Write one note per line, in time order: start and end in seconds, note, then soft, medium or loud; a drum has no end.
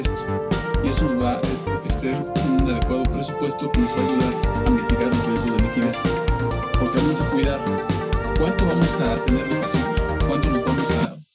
0.00 1.86 D3 medium
0.05 0.14 G1 loud
0.05 3.71 G3 medium
0.05 1.88 A#3 medium
0.05 1.88 G4 medium
0.05 0.48 A4 loud
0.05 kick loud
0.28 0.37 G2 loud
0.51 0.60 G1 loud
0.51 0.88 A#4 loud
0.51 snare loud
0.74 0.84 G1 loud
0.74 kick medium
0.86 0.95 G1 loud
0.86 1.44 C5 loud
0.97 1.07 G1 loud
0.97 kick medium
1.20 1.30 G1 loud
1.43 1.53 G1 loud
1.43 snare loud
1.66 1.76 G1 loud
1.66 1.77 A#4 loud
1.90 1.99 D2 loud
1.90 3.72 D3 medium
1.90 3.72 F3 medium
1.90 3.24 F4 loud
1.90 3.72 F4 medium
1.90 kick loud
2.13 2.22 D3 loud
2.36 2.45 D2 loud
2.36 snare loud
2.59 2.68 D2 loud
2.59 kick medium
2.70 2.80 D2 medium
2.82 2.91 D2 loud
2.82 kick medium
3.05 3.14 D2 medium
3.05 kick medium
3.28 3.71 A4 medium
3.74 3.83 G1 loud
3.74 9.24 D3 medium
3.74 5.57 G3 medium
3.74 3.85 A3 medium
3.74 5.55 A#3 medium
3.74 7.40 A#3 medium
3.74 5.55 G4 medium
3.74 5.57 G4 medium
3.74 4.45 A4 loud
3.74 5.55 A5 medium
3.74 kick loud
3.74 crash loud
3.97 4.07 G2 loud
3.97 4.08 D4 medium
3.97 closed hi-hat medium
4.09 4.19 G4 loud
4.09 closed hi-hat medium
4.20 4.30 G1 loud
4.20 4.31 A4 medium
4.20 snare loud
4.32 4.42 G4 medium
4.43 4.53 G1 loud
4.43 4.54 D4 medium
4.43 5.58 A#4 loud
4.43 kick medium
4.43 closed hi-hat medium
4.55 4.64 G1 loud
4.55 4.66 A#3 medium
4.55 closed hi-hat medium
4.66 4.76 G1 loud
4.66 kick medium
4.66 closed hi-hat medium
4.78 4.89 A#3 medium
4.90 4.99 G1 loud
4.90 5.00 D4 medium
4.90 kick loud
4.90 closed hi-hat medium
5.01 5.12 G4 medium
5.01 closed hi-hat medium
5.12 5.22 G1 loud
5.12 snare loud
5.24 5.35 G4 medium
5.35 5.45 G1 loud
5.35 5.46 D4 medium
5.35 open hi-hat medium
5.47 5.58 A#3 medium
5.47 closed hi-hat soft
5.59 5.68 A#1 loud
5.59 5.69 A#3 medium
5.59 7.41 C4 medium
5.59 7.40 C4 medium
5.59 7.40 D4 medium
5.59 7.42 F4 medium
5.59 7.40 A#4 medium
5.59 5.91 C5 loud
5.59 kick loud
5.59 closed hi-hat medium
5.82 5.91 A#2 loud
5.82 5.92 D4 medium
5.82 closed hi-hat medium
5.93 6.04 F4 medium
5.93 6.06 D5 medium
5.93 closed hi-hat medium
6.05 6.14 A#1 loud
6.05 6.50 A#4 medium
6.05 6.16 A#4 medium
6.05 snare loud
6.17 6.27 F4 medium
6.28 6.37 A#1 loud
6.28 6.38 D4 medium
6.28 kick medium
6.28 closed hi-hat medium
6.39 6.49 A#1 loud
6.39 6.50 C4 medium
6.39 closed hi-hat medium
6.51 6.60 A#1 loud
6.51 6.99 D5 loud
6.51 closed hi-hat medium
6.63 6.73 C4 medium
6.74 6.83 A#1 loud
6.74 6.85 D4 medium
6.74 kick loud
6.74 closed hi-hat medium
6.86 6.96 F4 medium
6.86 closed hi-hat medium
6.97 7.07 A#1 loud
6.97 7.45 A#4 medium
6.97 snare loud
7.09 7.19 F4 medium
7.20 7.30 A#1 loud
7.20 7.31 D4 medium
7.20 open hi-hat medium
7.32 7.42 C4 medium
7.32 closed hi-hat soft
7.43 7.53 G1 loud
7.43 9.26 G3 medium
7.43 7.54 A3 medium
7.43 11.05 A#3 medium
7.43 9.24 A#3 medium
7.43 11.05 G4 medium
7.43 9.24 G4 medium
7.43 8.12 A4 loud
7.43 9.24 A5 medium
7.43 kick loud
7.43 closed hi-hat medium
7.66 7.76 G2 loud
7.66 7.77 D4 medium
7.66 closed hi-hat medium
7.78 7.88 G4 loud
7.78 closed hi-hat medium
7.89 7.99 G1 loud
7.89 8.00 A4 medium
7.89 snare loud
8.01 8.12 G4 medium
8.13 8.22 G1 loud
8.13 8.23 D4 medium
8.13 9.24 A#4 loud
8.13 kick medium
8.13 closed hi-hat medium
8.24 8.33 G1 medium
8.24 8.35 A#3 medium
8.24 closed hi-hat medium
8.36 8.45 G1 loud
8.36 kick medium
8.36 closed hi-hat medium
8.47 8.58 A#3 medium
8.59 8.68 G1 loud
8.59 8.69 D4 medium
8.59 kick medium
8.59 closed hi-hat medium
8.70 8.81 G4 medium
8.70 closed hi-hat medium
8.82 8.91 G1 loud
8.82 snare loud
8.93 9.04 G4 medium
9.05 9.14 G1 loud
9.05 9.16 D4 medium
9.05 open hi-hat medium
9.16 9.27 A#3 medium
9.16 closed hi-hat soft
9.28 9.37 D#2 loud
9.28 11.05 D#3 medium
9.28 9.39 G3 medium
9.28 11.05 G3 medium
9.28 11.05 D#4 medium
9.28 11.05 G4 medium
9.28 11.05 A#4 medium
9.28 9.64 C5 loud
9.28 kick loud
9.28 closed hi-hat medium
9.51 9.60 D#3 loud
9.51 9.62 D#4 medium
9.51 closed hi-hat medium
9.62 9.73 G4 medium
9.62 9.76 D5 medium
9.62 closed hi-hat medium
9.74 9.84 D#2 loud
9.74 10.22 A#4 loud
9.74 9.85 G5 medium
9.74 snare loud
9.86 9.96 G4 medium
9.97 10.07 D#2 loud
9.97 10.08 D#4 loud
9.97 kick medium
9.97 closed hi-hat medium
10.09 10.18 D#2 medium
10.09 10.19 A#3 medium
10.09 closed hi-hat medium
10.20 10.30 D#2 loud
10.20 10.68 D5 loud
10.20 kick medium
10.20 closed hi-hat medium
10.32 10.42 A#3 medium
10.43 10.53 D#2 loud
10.43 10.54 D#4 medium
10.43 kick loud
10.43 closed hi-hat medium
10.55 10.65 G4 medium
10.55 closed hi-hat medium
10.66 10.76 D#2 loud
10.66 11.05 A#4 loud
10.66 snare medium
10.78 10.89 G4 medium
10.78 snare medium
10.89 10.99 D#2 loud
10.89 11.00 D#4 medium
10.89 snare medium
11.01 11.05 A#3 medium
11.01 snare medium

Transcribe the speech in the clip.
esto? Y eso nos va a este, ser un adecuado presupuesto que nos va a ayudar a mitigar los riesgos de liquidez. Porque vamos a cuidar cuánto vamos a tener de pasivos, cuánto nos vamos a